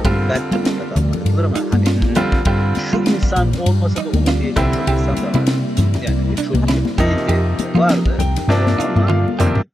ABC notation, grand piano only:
X:1
M:4/4
L:1/8
Q:"Swing 16ths" 1/4=100
K:Gm
V:1 name="Grand piano"
z8 | z8 | z8 | z3 g a f f d |]
V:2 name="Grand piano" clef=bass
[D,G,CF]3 z4 [D,G,CF] | [D,G,CF]3 z4 [D,G,C=E]- | [D,G,C=E]2 z4 z [C,F,B,_E]- | [C,F,B,E]2 z2 [C,F,B,D]2 z [C,F,B,C] |]